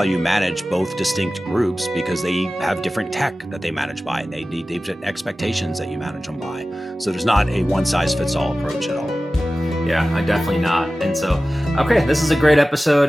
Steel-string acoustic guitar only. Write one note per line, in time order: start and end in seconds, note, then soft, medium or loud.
0.00 0.13 B2 medium
0.00 0.12 D3 medium
0.00 1.45 F#3 soft
0.14 1.45 D3 soft
0.79 1.12 A#2 medium
1.13 1.45 G2 soft
1.45 3.38 F#2 medium
1.45 2.10 F#3 soft
1.45 1.78 C#4 soft
1.45 2.43 F#4 medium
1.80 3.38 C#4 soft
2.11 3.38 F#3 medium
2.44 2.76 F#4 medium
2.77 3.09 F#4 medium
3.10 3.38 F#4 medium
3.42 5.34 G2 medium
3.76 5.35 B3 soft
4.08 5.34 E3 soft
4.42 4.73 G4 medium
4.74 5.06 G4 medium
5.08 5.35 G4 medium
5.39 7.33 F#2 medium
5.39 6.03 F#3 soft
5.39 5.70 A#3 soft
5.39 6.37 C#4 soft
5.39 6.71 F#4 medium
5.71 7.33 A#3 soft
6.04 7.33 F#3 soft
6.38 7.04 C#4 soft
6.72 7.33 F#4 medium
7.05 7.33 C#4 soft
7.37 7.70 B2 medium
7.71 9.02 D3 medium
8.06 9.36 F#3 medium
9.03 9.35 D3 medium
9.37 11.28 E2 medium
9.37 9.68 E3 medium
9.37 10.02 B3 medium
9.37 10.33 G4 medium
9.69 10.99 E3 medium
10.02 10.68 B3 medium
10.35 11.28 G4 medium
10.68 11.35 B3 medium
11.00 11.28 E3 medium
11.32 11.64 C#3 medium
11.65 12.56 E3 medium
11.98 12.56 B3 medium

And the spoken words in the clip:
you manage both distinct groups because they have different tech that they manage by, and they need different expectations that you manage them by. So there's not a one size fits all approach at all. Yeah, I definitely not. And so, okay, this is a great episode.